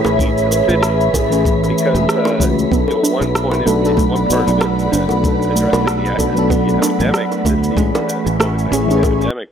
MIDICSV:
0, 0, Header, 1, 7, 480
1, 0, Start_track
1, 0, Tempo, 631579
1, 146, Time_signature, 4, 2, 24, 8
1, 7072, End_track
2, 0, Start_track
2, 0, Title_t, "Synth texture"
2, 0, Program_c, 0, 99
2, 0, Note_on_c, 0, 71, 89
2, 0, Note_on_c, 0, 83, 92
2, 7072, Note_off_c, 0, 71, 0
2, 7072, Note_off_c, 0, 83, 0
2, 7072, End_track
3, 0, Start_track
3, 0, Title_t, "Ambient pad"
3, 0, Program_c, 1, 92
3, 0, Note_on_c, 1, 68, 87
3, 0, Note_on_c, 1, 73, 78
3, 0, Note_on_c, 1, 76, 81
3, 2035, Note_off_c, 1, 68, 0
3, 2035, Note_off_c, 1, 73, 0
3, 2037, Note_off_c, 1, 76, 0
3, 2064, Note_on_c, 1, 57, 83
3, 2065, Note_on_c, 1, 74, 78
3, 2066, Note_on_c, 1, 83, 101
3, 2067, Note_on_c, 1, 78, 82
3, 5875, Note_off_c, 1, 74, 0
3, 5875, Note_off_c, 1, 83, 0
3, 5876, Note_off_c, 1, 78, 0
3, 5900, Note_on_c, 1, 76, 78
3, 5903, Note_on_c, 1, 85, 97
3, 5904, Note_on_c, 1, 80, 80
3, 7072, Note_off_c, 1, 57, 0
3, 7072, Note_off_c, 1, 76, 0
3, 7072, Note_off_c, 1, 80, 0
3, 7072, Note_off_c, 1, 85, 0
3, 7072, End_track
4, 0, Start_track
4, 0, Title_t, "FM electric piano"
4, 0, Program_c, 2, 5
4, 0, Control_c, 2, 64, 127
4, 0, Note_on_c, 2, 52, 88
4, 0, Note_on_c, 2, 57, 86
4, 0, Note_on_c, 2, 61, 79
4, 0, Note_on_c, 2, 68, 98
4, 114, Note_off_c, 2, 52, 0
4, 121, Note_off_c, 2, 57, 0
4, 127, Note_off_c, 2, 61, 0
4, 130, Note_on_c, 2, 52, 74
4, 133, Note_off_c, 2, 68, 0
4, 141, Note_on_c, 2, 57, 70
4, 153, Note_on_c, 2, 61, 66
4, 168, Note_on_c, 2, 68, 75
4, 832, Note_off_c, 2, 52, 0
4, 838, Note_off_c, 2, 57, 0
4, 844, Note_off_c, 2, 61, 0
4, 851, Note_off_c, 2, 68, 0
4, 858, Note_on_c, 2, 52, 78
4, 867, Note_on_c, 2, 57, 76
4, 873, Note_on_c, 2, 61, 71
4, 877, Note_on_c, 2, 68, 89
4, 962, Note_off_c, 2, 52, 0
4, 967, Note_off_c, 2, 57, 0
4, 970, Note_off_c, 2, 61, 0
4, 972, Note_off_c, 2, 68, 0
4, 988, Note_on_c, 2, 52, 86
4, 994, Note_on_c, 2, 57, 83
4, 1001, Note_on_c, 2, 61, 77
4, 1007, Note_on_c, 2, 68, 93
4, 1447, Note_off_c, 2, 52, 0
4, 1450, Note_off_c, 2, 57, 0
4, 1453, Note_off_c, 2, 61, 0
4, 1456, Note_off_c, 2, 68, 0
4, 1471, Note_on_c, 2, 52, 63
4, 1478, Note_on_c, 2, 57, 64
4, 1486, Note_on_c, 2, 61, 60
4, 1491, Note_on_c, 2, 68, 77
4, 1581, Note_off_c, 2, 52, 0
4, 1585, Note_off_c, 2, 57, 0
4, 1589, Note_off_c, 2, 61, 0
4, 1591, Note_off_c, 2, 68, 0
4, 1817, Note_on_c, 2, 52, 82
4, 1823, Note_on_c, 2, 57, 72
4, 1828, Note_on_c, 2, 61, 71
4, 1835, Note_on_c, 2, 66, 85
4, 2035, Note_off_c, 2, 52, 0
4, 2039, Note_off_c, 2, 57, 0
4, 2041, Note_off_c, 2, 61, 0
4, 2045, Note_off_c, 2, 66, 0
4, 2050, Note_on_c, 2, 54, 72
4, 2062, Note_on_c, 2, 59, 64
4, 2074, Note_on_c, 2, 62, 71
4, 2077, Control_c, 2, 64, 0
4, 2085, Note_on_c, 2, 69, 83
4, 2214, Control_c, 2, 64, 127
4, 2752, Note_off_c, 2, 54, 0
4, 2758, Note_off_c, 2, 59, 0
4, 2764, Note_off_c, 2, 62, 0
4, 2770, Note_off_c, 2, 69, 0
4, 2776, Note_on_c, 2, 54, 77
4, 2780, Note_on_c, 2, 59, 74
4, 2788, Note_on_c, 2, 62, 77
4, 2793, Note_on_c, 2, 69, 86
4, 2881, Note_off_c, 2, 54, 0
4, 2883, Note_off_c, 2, 59, 0
4, 2887, Note_off_c, 2, 62, 0
4, 2890, Note_off_c, 2, 69, 0
4, 2899, Note_on_c, 2, 54, 92
4, 2910, Note_on_c, 2, 59, 82
4, 2923, Note_on_c, 2, 62, 81
4, 2936, Note_on_c, 2, 69, 101
4, 3951, Note_off_c, 2, 54, 0
4, 3956, Note_off_c, 2, 59, 0
4, 3962, Note_off_c, 2, 62, 0
4, 3966, Note_on_c, 2, 54, 75
4, 3969, Note_off_c, 2, 69, 0
4, 3980, Note_on_c, 2, 59, 69
4, 3992, Note_on_c, 2, 62, 67
4, 4003, Note_on_c, 2, 69, 78
4, 4670, Note_off_c, 2, 54, 0
4, 4677, Note_off_c, 2, 59, 0
4, 4683, Note_off_c, 2, 62, 0
4, 4688, Note_on_c, 2, 54, 86
4, 4689, Note_off_c, 2, 69, 0
4, 4695, Note_on_c, 2, 59, 75
4, 4702, Note_on_c, 2, 62, 74
4, 4708, Note_on_c, 2, 69, 89
4, 4797, Note_off_c, 2, 54, 0
4, 4801, Note_off_c, 2, 59, 0
4, 4804, Note_off_c, 2, 62, 0
4, 4807, Note_off_c, 2, 69, 0
4, 4818, Note_on_c, 2, 54, 92
4, 4829, Note_on_c, 2, 59, 86
4, 4840, Note_on_c, 2, 62, 79
4, 4854, Note_on_c, 2, 69, 106
4, 5870, Note_off_c, 2, 54, 0
4, 5876, Note_off_c, 2, 59, 0
4, 5881, Note_off_c, 2, 62, 0
4, 5887, Note_on_c, 2, 52, 76
4, 5888, Note_off_c, 2, 69, 0
4, 5900, Note_on_c, 2, 57, 70
4, 5914, Note_on_c, 2, 61, 68
4, 5917, Control_c, 2, 64, 0
4, 5925, Note_on_c, 2, 68, 82
4, 6046, Control_c, 2, 64, 127
4, 6591, Note_off_c, 2, 52, 0
4, 6597, Note_off_c, 2, 57, 0
4, 6604, Note_off_c, 2, 61, 0
4, 6610, Note_off_c, 2, 68, 0
4, 6617, Note_on_c, 2, 52, 83
4, 6623, Note_on_c, 2, 57, 76
4, 6630, Note_on_c, 2, 61, 75
4, 6636, Note_on_c, 2, 68, 91
4, 6722, Note_off_c, 2, 52, 0
4, 6725, Note_off_c, 2, 57, 0
4, 6728, Note_off_c, 2, 61, 0
4, 6731, Note_off_c, 2, 68, 0
4, 6740, Note_on_c, 2, 52, 89
4, 6753, Note_on_c, 2, 57, 87
4, 6766, Note_on_c, 2, 61, 86
4, 6777, Note_on_c, 2, 68, 96
4, 7072, Note_off_c, 2, 52, 0
4, 7072, Note_off_c, 2, 57, 0
4, 7072, Note_off_c, 2, 61, 0
4, 7072, Note_off_c, 2, 68, 0
4, 7072, End_track
5, 0, Start_track
5, 0, Title_t, "Synth arpeggio sound"
5, 0, Program_c, 3, 84
5, 2064, Note_on_c, 3, 59, 83
5, 2206, Note_off_c, 3, 59, 0
5, 2305, Note_on_c, 3, 62, 76
5, 2524, Note_off_c, 3, 62, 0
5, 2783, Note_on_c, 3, 57, 75
5, 2925, Note_off_c, 3, 57, 0
5, 3021, Note_on_c, 3, 57, 83
5, 3164, Note_off_c, 3, 57, 0
5, 3499, Note_on_c, 3, 59, 78
5, 3643, Note_off_c, 3, 59, 0
5, 3740, Note_on_c, 3, 62, 73
5, 3961, Note_off_c, 3, 62, 0
5, 4221, Note_on_c, 3, 57, 69
5, 4364, Note_off_c, 3, 57, 0
5, 4459, Note_on_c, 3, 57, 79
5, 4603, Note_off_c, 3, 57, 0
5, 4941, Note_on_c, 3, 59, 78
5, 5084, Note_off_c, 3, 59, 0
5, 5182, Note_on_c, 3, 62, 75
5, 5402, Note_off_c, 3, 62, 0
5, 5667, Note_on_c, 3, 57, 73
5, 5807, Note_off_c, 3, 57, 0
5, 5906, Note_on_c, 3, 56, 79
5, 6046, Note_off_c, 3, 56, 0
5, 6381, Note_on_c, 3, 57, 80
5, 6524, Note_off_c, 3, 57, 0
5, 6625, Note_on_c, 3, 61, 72
5, 6844, Note_off_c, 3, 61, 0
5, 7072, End_track
6, 0, Start_track
6, 0, Title_t, "Fretless electric bass"
6, 0, Program_c, 4, 35
6, 41, Note_on_c, 4, 33, 80
6, 459, Note_off_c, 4, 33, 0
6, 522, Note_on_c, 4, 33, 83
6, 819, Note_off_c, 4, 33, 0
6, 866, Note_on_c, 4, 33, 86
6, 1297, Note_off_c, 4, 33, 0
6, 1479, Note_on_c, 4, 28, 86
6, 1556, Note_off_c, 4, 28, 0
6, 1824, Note_on_c, 4, 37, 83
6, 2004, Note_off_c, 4, 37, 0
6, 2063, Note_on_c, 4, 35, 90
6, 2159, Note_off_c, 4, 35, 0
6, 2441, Note_on_c, 4, 35, 79
6, 2738, Note_off_c, 4, 35, 0
6, 2786, Note_on_c, 4, 35, 87
6, 3217, Note_off_c, 4, 35, 0
6, 3269, Note_on_c, 4, 35, 79
6, 3362, Note_off_c, 4, 35, 0
6, 3401, Note_on_c, 4, 35, 82
6, 3699, Note_off_c, 4, 35, 0
6, 3749, Note_on_c, 4, 30, 98
6, 3842, Note_off_c, 4, 30, 0
6, 3879, Note_on_c, 4, 35, 84
6, 4299, Note_off_c, 4, 35, 0
6, 4355, Note_on_c, 4, 35, 84
6, 4656, Note_off_c, 4, 35, 0
6, 4703, Note_on_c, 4, 35, 94
6, 5135, Note_off_c, 4, 35, 0
6, 5319, Note_on_c, 4, 33, 87
6, 5396, Note_off_c, 4, 33, 0
6, 5664, Note_on_c, 4, 38, 86
6, 5844, Note_off_c, 4, 38, 0
6, 5904, Note_on_c, 4, 33, 93
6, 5999, Note_off_c, 4, 33, 0
6, 6280, Note_on_c, 4, 33, 88
6, 6578, Note_off_c, 4, 33, 0
6, 6626, Note_on_c, 4, 33, 88
6, 7057, Note_off_c, 4, 33, 0
6, 7072, End_track
7, 0, Start_track
7, 0, Title_t, "Drums"
7, 35, Note_on_c, 9, 60, 82
7, 46, Note_on_c, 9, 82, 31
7, 111, Note_off_c, 9, 60, 0
7, 122, Note_off_c, 9, 82, 0
7, 145, Note_on_c, 9, 36, 103
7, 155, Note_on_c, 9, 82, 42
7, 221, Note_off_c, 9, 36, 0
7, 231, Note_off_c, 9, 82, 0
7, 286, Note_on_c, 9, 82, 22
7, 362, Note_off_c, 9, 82, 0
7, 388, Note_on_c, 9, 60, 45
7, 393, Note_on_c, 9, 82, 73
7, 464, Note_off_c, 9, 60, 0
7, 469, Note_off_c, 9, 82, 0
7, 526, Note_on_c, 9, 82, 31
7, 602, Note_off_c, 9, 82, 0
7, 628, Note_on_c, 9, 37, 94
7, 633, Note_on_c, 9, 82, 45
7, 704, Note_off_c, 9, 37, 0
7, 709, Note_off_c, 9, 82, 0
7, 765, Note_on_c, 9, 82, 22
7, 841, Note_off_c, 9, 82, 0
7, 866, Note_on_c, 9, 36, 60
7, 867, Note_on_c, 9, 60, 62
7, 871, Note_on_c, 9, 82, 73
7, 942, Note_off_c, 9, 36, 0
7, 943, Note_off_c, 9, 60, 0
7, 947, Note_off_c, 9, 82, 0
7, 1004, Note_on_c, 9, 82, 31
7, 1080, Note_off_c, 9, 82, 0
7, 1105, Note_on_c, 9, 36, 111
7, 1112, Note_on_c, 9, 82, 42
7, 1181, Note_off_c, 9, 36, 0
7, 1188, Note_off_c, 9, 82, 0
7, 1242, Note_on_c, 9, 60, 46
7, 1246, Note_on_c, 9, 82, 21
7, 1318, Note_off_c, 9, 60, 0
7, 1322, Note_off_c, 9, 82, 0
7, 1354, Note_on_c, 9, 82, 72
7, 1430, Note_off_c, 9, 82, 0
7, 1484, Note_on_c, 9, 82, 30
7, 1560, Note_off_c, 9, 82, 0
7, 1588, Note_on_c, 9, 37, 84
7, 1592, Note_on_c, 9, 82, 41
7, 1664, Note_off_c, 9, 37, 0
7, 1668, Note_off_c, 9, 82, 0
7, 1712, Note_on_c, 9, 60, 77
7, 1726, Note_on_c, 9, 82, 21
7, 1788, Note_off_c, 9, 60, 0
7, 1802, Note_off_c, 9, 82, 0
7, 1825, Note_on_c, 9, 36, 107
7, 1833, Note_on_c, 9, 82, 75
7, 1901, Note_off_c, 9, 36, 0
7, 1909, Note_off_c, 9, 82, 0
7, 1966, Note_on_c, 9, 82, 31
7, 2042, Note_off_c, 9, 82, 0
7, 2064, Note_on_c, 9, 36, 110
7, 2076, Note_on_c, 9, 82, 42
7, 2140, Note_off_c, 9, 36, 0
7, 2152, Note_off_c, 9, 82, 0
7, 2188, Note_on_c, 9, 60, 50
7, 2210, Note_on_c, 9, 82, 21
7, 2264, Note_off_c, 9, 60, 0
7, 2286, Note_off_c, 9, 82, 0
7, 2314, Note_on_c, 9, 82, 73
7, 2390, Note_off_c, 9, 82, 0
7, 2446, Note_on_c, 9, 82, 31
7, 2522, Note_off_c, 9, 82, 0
7, 2548, Note_on_c, 9, 37, 89
7, 2553, Note_on_c, 9, 82, 41
7, 2624, Note_off_c, 9, 37, 0
7, 2629, Note_off_c, 9, 82, 0
7, 2671, Note_on_c, 9, 60, 72
7, 2686, Note_on_c, 9, 82, 21
7, 2747, Note_off_c, 9, 60, 0
7, 2762, Note_off_c, 9, 82, 0
7, 2790, Note_on_c, 9, 82, 70
7, 2866, Note_off_c, 9, 82, 0
7, 2925, Note_on_c, 9, 82, 31
7, 3001, Note_off_c, 9, 82, 0
7, 3016, Note_on_c, 9, 60, 45
7, 3022, Note_on_c, 9, 36, 106
7, 3032, Note_on_c, 9, 82, 44
7, 3092, Note_off_c, 9, 60, 0
7, 3098, Note_off_c, 9, 36, 0
7, 3108, Note_off_c, 9, 82, 0
7, 3161, Note_on_c, 9, 82, 20
7, 3237, Note_off_c, 9, 82, 0
7, 3269, Note_on_c, 9, 82, 73
7, 3345, Note_off_c, 9, 82, 0
7, 3402, Note_on_c, 9, 82, 30
7, 3478, Note_off_c, 9, 82, 0
7, 3502, Note_on_c, 9, 60, 66
7, 3505, Note_on_c, 9, 37, 87
7, 3510, Note_on_c, 9, 82, 38
7, 3578, Note_off_c, 9, 60, 0
7, 3581, Note_off_c, 9, 37, 0
7, 3586, Note_off_c, 9, 82, 0
7, 3641, Note_on_c, 9, 82, 19
7, 3717, Note_off_c, 9, 82, 0
7, 3748, Note_on_c, 9, 82, 74
7, 3824, Note_off_c, 9, 82, 0
7, 3868, Note_on_c, 9, 60, 50
7, 3880, Note_on_c, 9, 82, 30
7, 3944, Note_off_c, 9, 60, 0
7, 3956, Note_off_c, 9, 82, 0
7, 3982, Note_on_c, 9, 36, 103
7, 3986, Note_on_c, 9, 82, 37
7, 4058, Note_off_c, 9, 36, 0
7, 4062, Note_off_c, 9, 82, 0
7, 4121, Note_on_c, 9, 82, 21
7, 4197, Note_off_c, 9, 82, 0
7, 4229, Note_on_c, 9, 82, 73
7, 4305, Note_off_c, 9, 82, 0
7, 4356, Note_on_c, 9, 60, 72
7, 4363, Note_on_c, 9, 82, 31
7, 4432, Note_off_c, 9, 60, 0
7, 4439, Note_off_c, 9, 82, 0
7, 4465, Note_on_c, 9, 37, 92
7, 4469, Note_on_c, 9, 82, 44
7, 4541, Note_off_c, 9, 37, 0
7, 4545, Note_off_c, 9, 82, 0
7, 4603, Note_on_c, 9, 82, 20
7, 4679, Note_off_c, 9, 82, 0
7, 4701, Note_on_c, 9, 60, 37
7, 4702, Note_on_c, 9, 36, 56
7, 4709, Note_on_c, 9, 82, 71
7, 4777, Note_off_c, 9, 60, 0
7, 4778, Note_off_c, 9, 36, 0
7, 4785, Note_off_c, 9, 82, 0
7, 4840, Note_on_c, 9, 82, 30
7, 4916, Note_off_c, 9, 82, 0
7, 4942, Note_on_c, 9, 36, 101
7, 4950, Note_on_c, 9, 82, 40
7, 5018, Note_off_c, 9, 36, 0
7, 5026, Note_off_c, 9, 82, 0
7, 5084, Note_on_c, 9, 82, 21
7, 5160, Note_off_c, 9, 82, 0
7, 5184, Note_on_c, 9, 60, 69
7, 5191, Note_on_c, 9, 82, 69
7, 5260, Note_off_c, 9, 60, 0
7, 5267, Note_off_c, 9, 82, 0
7, 5321, Note_on_c, 9, 82, 29
7, 5397, Note_off_c, 9, 82, 0
7, 5425, Note_on_c, 9, 37, 91
7, 5430, Note_on_c, 9, 82, 36
7, 5501, Note_off_c, 9, 37, 0
7, 5506, Note_off_c, 9, 82, 0
7, 5560, Note_on_c, 9, 60, 45
7, 5561, Note_on_c, 9, 82, 21
7, 5636, Note_off_c, 9, 60, 0
7, 5637, Note_off_c, 9, 82, 0
7, 5662, Note_on_c, 9, 36, 96
7, 5670, Note_on_c, 9, 82, 72
7, 5738, Note_off_c, 9, 36, 0
7, 5746, Note_off_c, 9, 82, 0
7, 5803, Note_on_c, 9, 82, 29
7, 5879, Note_off_c, 9, 82, 0
7, 5903, Note_on_c, 9, 36, 98
7, 5911, Note_on_c, 9, 82, 37
7, 5979, Note_off_c, 9, 36, 0
7, 5987, Note_off_c, 9, 82, 0
7, 6042, Note_on_c, 9, 60, 82
7, 6043, Note_on_c, 9, 82, 21
7, 6118, Note_off_c, 9, 60, 0
7, 6119, Note_off_c, 9, 82, 0
7, 6150, Note_on_c, 9, 82, 67
7, 6226, Note_off_c, 9, 82, 0
7, 6284, Note_on_c, 9, 82, 30
7, 6360, Note_off_c, 9, 82, 0
7, 6387, Note_on_c, 9, 37, 94
7, 6387, Note_on_c, 9, 60, 44
7, 6391, Note_on_c, 9, 82, 41
7, 6463, Note_off_c, 9, 37, 0
7, 6463, Note_off_c, 9, 60, 0
7, 6467, Note_off_c, 9, 82, 0
7, 6526, Note_on_c, 9, 82, 20
7, 6602, Note_off_c, 9, 82, 0
7, 6634, Note_on_c, 9, 82, 72
7, 6710, Note_off_c, 9, 82, 0
7, 6768, Note_on_c, 9, 82, 30
7, 6844, Note_off_c, 9, 82, 0
7, 6863, Note_on_c, 9, 36, 104
7, 6863, Note_on_c, 9, 60, 69
7, 6873, Note_on_c, 9, 82, 40
7, 6939, Note_off_c, 9, 36, 0
7, 6939, Note_off_c, 9, 60, 0
7, 6949, Note_off_c, 9, 82, 0
7, 7002, Note_on_c, 9, 82, 19
7, 7072, Note_off_c, 9, 82, 0
7, 7072, End_track
0, 0, End_of_file